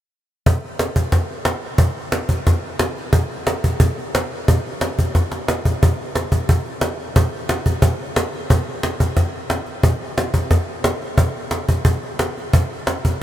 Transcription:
0.46 cajon bass medium
0.79 cajon slap medium
0.96 cajon bass medium
1.12 cajon bass medium
1.12 cajon slap soft
1.45 cajon slap medium
1.78 cajon bass medium
2.12 cajon slap medium
2.29 cajon bass medium
2.47 cajon bass medium
2.47 cajon slap soft
2.79 cajon slap medium
2.97 cajon slap soft
3.13 cajon bass medium
3.47 cajon slap medium
3.64 cajon bass medium
3.80 cajon bass medium
3.98 cajon slap soft
4.15 cajon slap medium
4.48 cajon bass medium
4.81 cajon slap medium
4.99 cajon bass medium
5.15 cajon bass medium
5.15 cajon slap soft
5.32 cajon slap medium
5.48 cajon slap medium
5.65 cajon bass medium
5.83 cajon bass medium
6.15 cajon slap medium
6.32 cajon bass medium
6.49 cajon bass medium
6.65 cajon slap soft
6.81 cajon slap medium
7.16 cajon bass medium
7.49 cajon slap medium
7.66 cajon bass medium
7.82 cajon bass medium
8.16 cajon slap medium
8.33 cajon slap soft
8.50 cajon bass medium
8.83 cajon slap medium
9.00 cajon bass medium
9.17 cajon bass medium
9.17 cajon slap soft
9.50 cajon slap medium
9.66 cajon slap soft
9.83 cajon bass medium
10.18 cajon slap medium
10.34 cajon bass medium
10.51 cajon bass medium
10.51 cajon slap soft
10.84 cajon slap medium
11.02 cajon slap soft
11.18 cajon bass medium
11.51 cajon slap medium
11.69 cajon bass medium
11.85 cajon bass medium
12.03 cajon slap soft
12.19 cajon slap medium
12.37 cajon slap soft
12.53 cajon bass medium
12.87 cajon slap medium
13.05 cajon bass medium

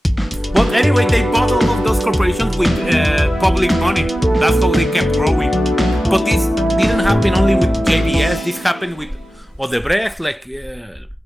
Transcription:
0.05 0.25 G1 loud
0.05 4.19 G3 medium
0.05 2.12 D4 medium
0.05 2.12 F#4 medium
0.05 2.12 A4 medium
0.05 2.12 B4 medium
0.05 kick loud
0.05 closed hi-hat medium
0.18 snare soft
0.31 0.51 G1 medium
0.31 closed hi-hat medium
0.44 closed hi-hat medium
0.57 0.67 G1 medium
0.57 snare loud
0.57 closed hi-hat medium
0.83 1.04 G2 loud
0.83 closed hi-hat medium
0.96 closed hi-hat medium
1.09 1.30 G1 medium
1.09 kick loud
1.09 closed hi-hat medium
1.35 1.56 G1 loud
1.35 closed hi-hat medium
1.48 closed hi-hat medium
1.61 1.82 G1 medium
1.61 snare loud
1.61 closed hi-hat medium
1.87 1.98 G1 medium
1.87 kick medium
1.87 closed hi-hat medium
2.01 closed hi-hat medium
2.13 2.34 E1 loud
2.13 6.27 B3 medium
2.13 4.20 E4 medium
2.13 kick loud
2.13 closed hi-hat medium
2.40 2.60 E1 medium
2.40 closed hi-hat medium
2.53 closed hi-hat medium
2.66 2.76 E1 medium
2.66 snare loud
2.66 closed hi-hat medium
2.92 3.12 E2 loud
2.92 closed hi-hat medium
3.05 kick medium
3.05 closed hi-hat medium
3.18 3.38 E1 medium
3.18 kick loud
3.18 closed hi-hat loud
3.44 3.64 E1 loud
3.44 kick loud
3.44 closed hi-hat medium
3.57 closed hi-hat medium
3.70 3.91 E1 medium
3.70 snare loud
3.70 closed hi-hat loud
3.96 4.06 E1 medium
3.96 closed hi-hat medium
4.09 closed hi-hat medium
4.22 4.43 B1 loud
4.22 4.42 F#3 medium
4.22 8.10 A3 medium
4.22 6.29 D4 medium
4.22 5.28 A4 loud
4.22 kick loud
4.22 closed hi-hat medium
4.35 snare soft
4.48 4.69 B1 medium
4.48 4.73 A3 medium
4.48 closed hi-hat medium
4.62 closed hi-hat medium
4.74 4.85 B1 medium
4.74 4.99 D3 medium
4.74 snare loud
4.74 closed hi-hat medium
5.01 5.21 F#1 loud
5.01 5.26 F#3 medium
5.01 closed hi-hat medium
5.14 closed hi-hat medium
5.27 5.47 B1 medium
5.27 5.47 A3 medium
5.27 5.95 F#4 loud
5.27 kick loud
5.27 closed hi-hat loud
5.53 5.73 B1 loud
5.53 5.78 D3 medium
5.53 closed hi-hat medium
5.66 closed hi-hat medium
5.79 5.99 B1 medium
5.79 5.91 F#3 loud
5.79 snare loud
5.79 closed hi-hat medium
6.05 6.15 B1 medium
6.05 6.25 A3 medium
6.05 8.13 E4 loud
6.05 kick medium
6.05 closed hi-hat medium
6.18 closed hi-hat medium
6.31 6.51 A1 loud
6.31 6.51 E3 medium
6.31 8.12 G3 medium
6.31 8.12 C4 medium
6.31 kick loud
6.31 closed hi-hat medium
6.57 6.78 A1 loud
6.57 6.77 G3 loud
6.57 closed hi-hat medium
6.70 closed hi-hat medium
6.83 6.93 A1 medium
6.83 7.03 A3 medium
6.83 snare loud
6.83 closed hi-hat medium
7.09 7.30 A2 loud
7.09 7.21 E3 loud
7.09 closed hi-hat medium
7.22 kick medium
7.22 closed hi-hat medium
7.35 7.56 A1 medium
7.35 7.55 G3 medium
7.35 kick loud
7.35 closed hi-hat medium
7.61 7.82 A1 medium
7.61 7.86 A3 loud
7.61 kick loud
7.61 closed hi-hat medium
7.74 closed hi-hat medium
7.88 8.08 A1 loud
7.88 8.13 E3 medium
7.88 snare loud
7.88 closed hi-hat medium
8.14 8.38 E1 loud
8.14 8.38 E3 medium
8.14 8.33 E4 medium
8.14 kick loud
8.14 crash medium

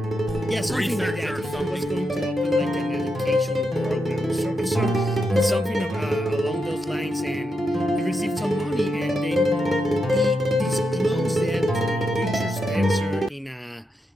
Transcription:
0.00 1.40 A2 soft
0.00 0.10 A4 soft
0.11 0.17 A4 soft
0.19 0.25 A4 soft
0.27 1.15 E3 soft
0.35 0.40 A4 soft
0.42 0.47 A4 soft
0.49 0.54 A4 medium
0.63 0.69 A4 soft
0.70 0.76 A4 soft
0.77 0.84 A4 soft
0.86 1.44 C#4 soft
0.92 0.98 A4 soft
1.01 1.06 A4 soft
1.08 1.14 A4 soft
1.23 1.29 A4 soft
1.30 1.36 A4 soft
1.38 1.44 A4 soft
1.44 3.09 D3 soft
1.53 1.58 A4 soft
1.60 1.65 A4 soft
1.67 1.72 A4 soft
1.82 1.87 A4 soft
1.90 1.95 A4 soft
1.97 2.02 A4 soft
2.03 2.85 D4 soft
2.10 2.15 D5 soft
2.16 2.21 D5 medium
2.22 2.29 D5 medium
2.37 2.43 C5 soft
2.45 2.50 C5 medium
2.52 2.57 C5 medium
2.60 3.14 F3 soft
2.66 2.71 A#4 soft
2.74 2.79 A#4 soft
2.80 2.85 A#4 medium
2.94 2.98 A4 soft
3.00 3.06 A4 soft
3.07 3.13 A4 medium
3.15 4.74 C3 soft
3.20 3.26 C5 soft
3.27 3.31 C5 medium
3.32 3.40 C5 medium
3.48 3.54 C5 soft
3.55 3.61 C5 medium
3.63 3.69 C5 medium
3.72 4.52 E3 soft
3.76 3.82 A4 soft
3.84 3.89 A4 medium
3.91 3.97 A4 medium
4.05 4.09 A4 medium
4.11 4.16 A4 medium
4.18 4.24 A4 medium
4.24 4.77 E4 soft
4.30 4.37 A4 soft
4.38 4.43 A4 medium
4.44 4.50 A4 medium
4.58 4.62 A4 soft
4.63 4.70 A4 medium
4.71 5.28 A#2 medium
4.71 4.77 A4 medium
4.83 4.87 G4 medium
4.88 4.93 G4 medium
4.95 5.02 G4 medium
5.07 5.15 G4 medium
5.16 5.21 G4 medium
5.22 5.30 G4 medium
5.30 5.87 G2 medium
5.36 5.41 C5 medium
5.42 5.48 C5 medium
5.49 5.58 C5 medium
5.65 5.73 A#4 soft
5.75 5.79 A#4 medium
5.80 5.88 A#4 medium
5.90 6.48 A2 soft
5.94 6.01 A4 medium
6.02 6.10 A4 medium
6.11 6.19 A4 medium
6.26 6.31 A4 soft
6.32 6.38 A4 medium
6.39 6.48 A4 medium
6.46 8.31 D3 soft
6.54 6.61 F4 soft
6.62 6.70 F4 soft
6.71 6.80 F4 medium
6.87 6.93 F4 soft
6.94 7.02 F4 soft
7.03 7.12 F4 soft
7.11 8.06 D4 soft
7.19 7.25 F4 soft
7.26 7.33 F4 soft
7.34 7.43 F4 soft
7.52 7.57 F4 soft
7.58 7.66 F4 soft
7.67 7.75 F4 soft
7.74 8.37 F3 soft
7.80 7.87 F4 soft
7.88 7.97 F4 soft
7.98 8.06 F4 soft
8.12 8.18 F4 soft
8.19 8.26 F4 soft
8.27 8.36 F4 soft
8.37 10.00 D3 medium
8.44 8.50 A4 medium
8.51 8.58 A4 soft
8.60 8.67 A4 medium
8.72 8.78 A4 soft
8.79 8.85 A4 medium
8.86 8.94 A4 medium
8.93 9.77 A3 soft
9.01 9.08 D5 soft
9.09 9.15 D5 medium
9.16 9.23 D5 medium
9.31 9.35 C5 medium
9.36 9.43 C5 medium
9.45 9.51 C5 medium
9.52 10.05 F3 soft
9.59 9.64 A#4 soft
9.65 9.70 A#4 medium
9.71 9.78 A#4 medium
9.85 9.90 A4 medium
9.91 9.95 A4 medium
9.96 10.04 A4 medium
10.03 11.63 C3 medium
10.10 10.15 C5 medium
10.17 10.23 C5 medium
10.24 10.31 C5 medium
10.40 10.44 C5 medium
10.45 10.50 C5 medium
10.51 10.59 C5 medium
10.60 11.41 A3 soft
10.65 10.71 A4 soft
10.72 10.77 A4 medium
10.78 10.86 A4 medium
10.93 10.99 A4 soft
11.00 11.03 A4 medium
11.04 11.13 A4 medium
11.12 11.67 E3 soft
11.18 11.24 A4 medium
11.25 11.33 A4 medium
11.36 11.42 A4 medium
11.48 11.53 A4 medium
11.54 11.61 A4 medium
11.63 11.69 A4 medium
11.68 12.74 A#2 medium
11.75 11.80 A#4 medium
11.81 11.86 A#4 medium
11.88 11.95 A#4 medium
12.01 12.06 A#4 medium
12.07 12.14 A#4 medium
12.15 12.22 A#4 medium
12.22 12.78 A3 soft
12.27 12.32 E5 medium
12.33 12.39 E5 medium
12.40 12.49 E5 medium
12.56 12.61 D5 soft
12.62 12.66 D5 medium
12.67 12.76 D5 medium
12.74 13.29 G2 medium
12.83 12.89 A#4 medium
12.90 12.96 A#4 medium
13.13 13.20 G4 soft
13.21 13.26 G4 medium

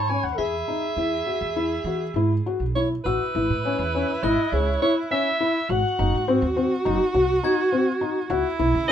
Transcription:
0.00 0.14 G#2 medium
0.00 0.40 C#5 loud
0.00 0.11 A5 medium
0.00 0.64 B5 medium
0.09 0.24 C#4 medium
0.09 0.25 G#5 medium
0.24 0.35 D#2 medium
0.24 0.37 F#5 medium
0.38 0.61 E2 medium
0.38 2.75 G#4 medium
0.38 0.54 G#4 medium
0.38 2.41 E5 medium
0.68 0.83 D#4 medium
0.96 1.20 E2 medium
0.96 1.13 E4 medium
1.27 1.42 F#4 medium
1.41 1.77 E2 medium
1.56 1.72 E4 medium
1.84 2.09 E3 medium
1.84 2.02 F#4 medium
2.14 2.38 G#2 medium
2.14 2.31 E4 medium
2.46 2.62 F#4 medium
2.60 2.96 B1 medium
2.75 2.91 E4 medium
2.75 2.89 C#5 medium
3.04 3.17 A1 medium
3.04 5.72 E4 medium
3.04 3.21 F#4 medium
3.04 4.25 B4 medium
3.04 4.16 E6 medium
3.35 3.47 G#1 medium
3.35 3.51 E4 medium
3.50 3.73 A2 medium
3.65 3.80 C#4 medium
3.79 4.02 E2 loud
3.95 4.10 C#4 medium
4.23 4.35 G#1 medium
4.23 4.39 E4 medium
4.23 4.54 D#5 medium
4.23 5.33 F#6 medium
4.52 4.76 C#2 medium
4.52 4.68 G#4 medium
4.52 4.82 C#5 medium
4.82 4.97 E4 medium
4.82 4.95 C#5 loud
5.11 5.26 C#4 medium
5.11 5.71 E5 loud
5.41 5.56 E4 medium
5.69 5.81 G#1 loud
5.69 5.85 F#4 medium
5.69 8.32 F#4 loud
5.69 6.35 F#5 loud
5.99 6.10 F#1 loud
5.99 6.14 D#4 medium
6.14 6.37 G#2 medium
6.28 6.43 C4 medium
6.42 6.65 D#2 loud
6.57 6.72 C4 medium
6.85 6.97 F#1 loud
6.85 7.00 D#4 medium
7.14 7.37 C2 medium
7.14 7.30 F#4 medium
7.43 7.59 D#4 medium
7.43 8.53 G#6 medium
7.72 7.88 C4 medium
8.01 8.16 D#4 medium
8.30 8.42 C#2 loud
8.30 8.92 E4 loud
8.30 8.46 F#4 loud
8.59 8.71 B1 loud
8.59 8.75 E4 medium
8.74 8.92 C#3 medium
8.88 8.92 C#4 medium
8.88 8.92 D#5 loud

